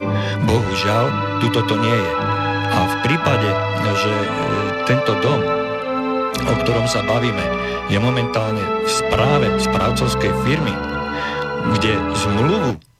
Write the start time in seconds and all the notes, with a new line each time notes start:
0.05 G#1 G#2 B4
0.57 D4 B4 E6
1.09 G#1 G#2
1.64 D4 B4 E6
2.19 G#1 G#2 G#5
2.73 D4 B4 E6
3.23 G#1 G#2 E5
3.75 D4 B4 E6
4.24 A1 A2 C4 A4 D5 E6
4.76 C4 A4 E6
5.29 A1 A2
5.80 C4 A4 C5 E6
6.33 B1 B2 B3 G#4 E5 D6
6.87 B3 G#4 D6
7.40 B1 B2 D5
7.91 B3 G#4 D6
8.46 C2 C3 A3 A4 E5 E6
10.03 C5
10.55 D2 D3 A3 B4 F6
11.64 E1 E2 D4 G#4 B4 E6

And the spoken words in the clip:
Bohužiaľ, tuto to nie je. A v prípade, že e, tento dom, o ktorom sa bavíme, je momentálne v správe správcovskej firmy, kde zmluvu